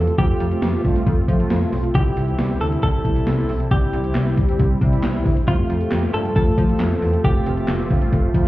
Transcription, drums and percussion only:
0.07 closed hi-hat medium
0.18 kick loud
0.18 closed hi-hat medium
0.40 closed hi-hat medium
0.51 closed hi-hat soft
0.62 snare loud
0.62 closed hi-hat medium
0.84 kick medium
0.84 open hi-hat medium
0.96 closed hi-hat medium
1.07 kick loud
1.07 closed hi-hat medium
1.28 kick medium
1.28 closed hi-hat medium
1.40 closed hi-hat medium
1.50 snare loud
1.50 closed hi-hat medium
1.73 open hi-hat medium
1.84 closed hi-hat medium
1.95 kick loud
1.95 closed hi-hat medium
2.17 closed hi-hat medium
2.28 closed hi-hat soft
2.39 snare loud
2.39 closed hi-hat medium
2.61 open hi-hat medium
2.72 closed hi-hat medium
2.83 kick medium
2.83 closed hi-hat medium
3.05 kick medium
3.05 closed hi-hat medium
3.16 closed hi-hat medium
3.27 snare loud
3.27 closed hi-hat medium
3.49 open hi-hat medium
3.60 closed hi-hat medium
3.71 kick loud
3.71 closed hi-hat medium
3.93 closed hi-hat medium
4.04 closed hi-hat soft
4.15 snare loud
4.15 clap loud
4.15 closed hi-hat medium
4.37 kick medium
4.37 closed hi-hat medium
4.49 closed hi-hat medium
4.59 kick loud
4.59 closed hi-hat medium
4.81 kick medium
4.81 closed hi-hat medium
4.93 closed hi-hat medium
5.03 snare loud
5.03 clap medium
5.03 closed hi-hat medium
5.26 kick loud
5.26 open hi-hat medium
5.37 closed hi-hat medium
5.48 kick loud
5.48 closed hi-hat medium
5.70 closed hi-hat medium
5.81 closed hi-hat soft
5.92 snare loud
5.92 clap loud
5.92 closed hi-hat medium
6.14 open hi-hat medium
6.25 closed hi-hat medium
6.36 kick loud
6.36 closed hi-hat medium
6.58 kick medium
6.58 closed hi-hat medium
6.69 closed hi-hat soft
6.80 snare loud
6.80 clap medium
6.80 closed hi-hat medium
7.02 open hi-hat medium
7.13 closed hi-hat medium
7.24 kick loud
7.24 closed hi-hat medium
7.46 closed hi-hat medium
7.57 closed hi-hat soft
7.68 snare loud
7.68 clap loud
7.68 closed hi-hat medium
7.91 kick medium
7.91 open hi-hat medium
8.02 closed hi-hat medium
8.13 kick loud
8.13 closed hi-hat medium
8.34 kick medium
8.34 closed hi-hat medium

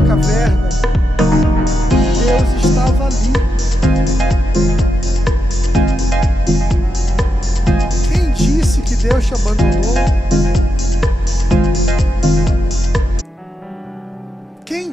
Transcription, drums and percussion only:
0.23 open hi-hat medium
0.47 kick loud
0.71 open hi-hat medium
0.84 cross-stick medium
0.95 kick loud
1.19 cross-stick medium
1.19 open hi-hat medium
1.32 open hi-hat soft
1.43 kick loud
1.67 open hi-hat medium
1.91 kick loud
1.91 crash loud
1.91 shaker medium
2.04 shaker soft
2.15 open hi-hat medium
2.28 shaker soft
2.39 kick loud
2.39 shaker medium
2.63 open hi-hat medium
2.87 kick loud
2.87 shaker medium
3.11 open hi-hat medium
3.24 shaker soft
3.35 kick loud
3.35 cross-stick loud
3.35 shaker medium
3.59 open hi-hat medium
3.72 shaker soft
3.83 kick loud
3.83 shaker medium
3.96 shaker soft
4.07 open hi-hat medium
4.20 shaker soft
4.31 kick loud
4.31 shaker medium
4.55 open hi-hat medium
4.79 kick loud
4.79 shaker medium
5.03 open hi-hat medium
5.16 shaker soft
5.27 kick loud
5.27 cross-stick medium
5.27 shaker medium
5.51 open hi-hat medium
5.64 shaker soft
5.75 kick loud
5.75 shaker medium
5.88 shaker soft
5.99 open hi-hat medium
6.12 shaker soft
6.23 kick loud
6.23 shaker medium
6.47 open hi-hat medium
6.71 kick loud
6.71 shaker medium
6.95 open hi-hat medium
7.08 shaker soft
7.19 kick loud
7.19 cross-stick medium
7.19 shaker medium
7.43 open hi-hat medium
7.56 shaker soft
7.67 kick loud
7.67 shaker medium
7.80 shaker soft
7.91 open hi-hat medium
8.04 shaker soft
8.15 kick loud
8.15 shaker medium
8.39 open hi-hat medium
8.63 kick loud
8.63 shaker medium
8.87 open hi-hat medium
9.00 shaker soft
9.11 kick loud
9.11 cross-stick medium
9.11 shaker medium
9.35 open hi-hat medium
9.48 shaker soft
9.59 kick loud
9.59 shaker medium
9.72 shaker soft
9.83 open hi-hat medium
9.96 shaker soft
10.07 kick loud
10.07 shaker medium
10.31 open hi-hat medium
10.55 kick loud
10.55 shaker medium
10.79 open hi-hat medium
10.92 shaker soft
11.03 kick loud
11.03 cross-stick medium
11.03 shaker medium
11.27 open hi-hat medium
11.40 shaker soft
11.51 kick loud
11.51 shaker medium
11.64 shaker soft
11.75 open hi-hat medium
11.88 shaker soft
11.99 kick loud
11.99 shaker medium
12.23 open hi-hat medium
12.47 kick loud
12.47 shaker medium
12.71 open hi-hat medium
12.84 shaker soft
12.95 kick loud
12.95 cross-stick medium
12.95 shaker medium
13.19 open hi-hat medium

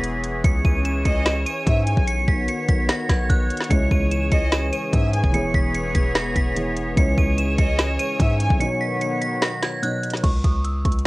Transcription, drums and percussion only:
0.04 closed hi-hat loud
0.24 closed hi-hat medium
0.44 kick loud
0.44 closed hi-hat medium
0.65 kick medium
0.85 closed hi-hat medium
1.05 kick medium
1.05 closed hi-hat medium
1.26 snare loud
1.26 closed hi-hat medium
1.46 closed hi-hat medium
1.67 kick loud
1.67 closed hi-hat medium
1.87 closed hi-hat medium
1.97 kick loud
2.07 closed hi-hat medium
2.28 kick medium
2.48 closed hi-hat medium
2.68 kick medium
2.68 closed hi-hat medium
2.89 snare loud
2.89 closed hi-hat medium
3.09 kick loud
3.09 snare medium
3.09 closed hi-hat medium
3.30 kick loud
3.30 closed hi-hat loud
3.50 closed hi-hat medium
3.57 snare medium
3.57 closed hi-hat medium
3.64 closed hi-hat medium
3.71 kick loud
3.71 closed hi-hat medium
3.91 kick medium
4.11 closed hi-hat medium
4.32 kick loud
4.32 closed hi-hat medium
4.52 snare loud
4.52 closed hi-hat medium
4.73 closed hi-hat medium
4.93 kick loud
4.93 closed hi-hat medium
5.13 closed hi-hat medium
5.24 kick loud
5.34 closed hi-hat medium
5.54 kick loud
5.75 closed hi-hat medium
5.95 kick loud
5.95 closed hi-hat medium
6.15 snare loud
6.15 closed hi-hat medium
6.36 kick loud
6.36 closed hi-hat medium
6.57 closed hi-hat loud
6.77 closed hi-hat medium
6.97 kick loud
6.97 closed hi-hat medium
7.18 kick medium
7.38 closed hi-hat medium
7.58 kick medium
7.58 closed hi-hat medium
7.79 snare loud
7.79 closed hi-hat medium
7.99 closed hi-hat medium
8.20 kick loud
8.20 closed hi-hat loud
8.40 closed hi-hat medium
8.50 kick loud
8.61 closed hi-hat medium
9.01 closed hi-hat medium
9.22 closed hi-hat medium
9.42 snare loud
9.42 closed hi-hat medium
9.62 snare medium
9.62 closed hi-hat medium
9.83 closed hi-hat loud
10.03 closed hi-hat medium
10.10 snare medium
10.10 closed hi-hat medium
10.17 closed hi-hat medium
10.24 kick loud
10.24 closed hi-hat medium
10.24 crash loud
10.44 kick medium
10.44 closed hi-hat medium
10.64 closed hi-hat medium
10.85 kick medium
10.85 closed hi-hat medium
10.92 closed hi-hat medium
10.99 closed hi-hat soft

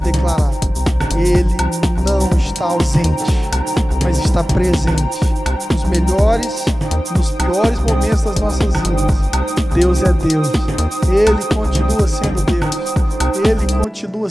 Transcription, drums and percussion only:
0.04 shaker soft
0.14 closed hi-hat loud
0.14 low conga medium
0.28 shaker medium
0.38 kick loud
0.38 shaker medium
0.52 shaker soft
0.62 kick medium
0.62 closed hi-hat medium
0.75 shaker medium
0.86 kick loud
0.86 snare loud
0.86 shaker medium
1.00 low conga medium
1.00 low woodblock medium
1.00 shaker soft
1.11 closed hi-hat loud
1.25 shaker medium
1.35 kick loud
1.35 shaker medium
1.49 shaker soft
1.59 closed hi-hat medium
1.59 low woodblock medium
1.72 shaker medium
1.83 kick loud
1.83 snare loud
1.83 shaker medium
1.98 shaker soft
2.07 closed hi-hat loud
2.20 shaker medium
2.32 kick loud
2.32 shaker medium
2.46 shaker soft
2.56 closed hi-hat loud
2.70 shaker medium
2.80 kick loud
2.80 snare loud
2.80 shaker medium
2.94 low conga medium
2.94 shaker soft
3.04 closed hi-hat loud
3.18 shaker medium
3.28 kick loud
3.28 shaker medium
3.43 shaker soft
3.53 closed hi-hat medium
3.53 low woodblock medium
3.67 shaker medium
3.77 kick loud
3.77 snare medium
3.77 shaker medium
3.91 shaker soft
4.01 closed hi-hat loud
4.01 low conga medium
4.14 shaker medium
4.25 kick loud
4.25 shaker medium
4.39 shaker soft
4.49 kick medium
4.49 closed hi-hat medium
4.49 low conga medium
4.64 shaker medium
4.73 kick loud
4.73 snare medium
4.73 shaker medium
4.87 low conga medium
4.87 low woodblock medium
4.87 shaker soft
4.98 closed hi-hat loud
5.12 shaker medium
5.22 kick loud
5.22 shaker medium
5.35 shaker soft
5.46 closed hi-hat medium
5.46 low woodblock medium
5.60 shaker medium
5.70 kick loud
5.70 snare medium
5.70 shaker medium
5.84 shaker soft
5.95 closed hi-hat medium
6.08 shaker medium
6.18 kick loud
6.18 shaker medium
6.33 shaker soft
6.43 closed hi-hat medium
6.57 shaker medium
6.67 kick loud
6.67 snare medium
6.67 shaker medium
6.81 low conga medium
6.81 shaker soft
6.91 closed hi-hat medium
7.06 shaker medium
7.15 kick loud
7.15 shaker medium
7.29 shaker soft
7.40 closed hi-hat medium
7.40 low woodblock medium
7.54 shaker medium
7.64 kick loud
7.64 snare medium
7.64 shaker medium
7.78 shaker soft
7.88 closed hi-hat medium
7.88 low conga medium
8.01 shaker medium
8.12 kick loud
8.12 shaker medium
8.26 shaker soft
8.36 kick medium
8.36 closed hi-hat medium
8.49 shaker medium
8.60 kick loud
8.60 snare medium
8.60 shaker medium
8.74 low conga medium
8.74 low woodblock medium
8.74 shaker soft
8.85 closed hi-hat medium
8.98 shaker medium
9.08 kick loud
9.08 shaker medium
9.23 shaker soft
9.33 closed hi-hat medium
9.33 low woodblock medium
9.48 shaker medium
9.57 kick loud
9.57 snare medium
9.57 shaker medium
9.71 shaker soft
9.82 closed hi-hat medium
9.95 shaker medium
10.05 kick loud
10.05 shaker medium
10.20 shaker soft
10.30 closed hi-hat medium
10.44 shaker medium
10.54 kick loud
10.54 snare medium
10.54 shaker medium
10.68 low conga medium
10.68 shaker soft
10.78 closed hi-hat medium
10.91 shaker medium
11.03 kick loud
11.03 shaker medium
11.17 shaker soft
11.27 closed hi-hat medium
11.27 low woodblock medium
11.41 shaker medium
11.51 kick loud
11.51 snare loud
11.51 shaker medium
11.64 shaker soft
11.75 closed hi-hat medium
11.75 low conga medium
11.90 shaker medium
11.99 kick loud
11.99 shaker medium
12.13 shaker soft
12.24 kick medium
12.24 closed hi-hat medium
12.24 low conga medium
12.37 shaker medium
12.48 kick loud
12.48 snare medium
12.48 shaker medium
12.62 low conga medium
12.62 low woodblock medium
12.62 shaker soft
12.72 closed hi-hat medium
12.86 shaker medium
12.96 kick loud
12.96 shaker medium
13.10 shaker soft
13.20 closed hi-hat medium
13.20 low woodblock medium
13.34 shaker medium
13.45 kick loud
13.45 snare loud
13.45 shaker medium
13.59 shaker soft
13.69 closed hi-hat medium

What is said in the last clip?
declarar: Ele não está ausente, mas está presente nos melhores e nos piores momentos das nossas vidas. Deus é Deus. Ele continua sendo Deus. Ele continua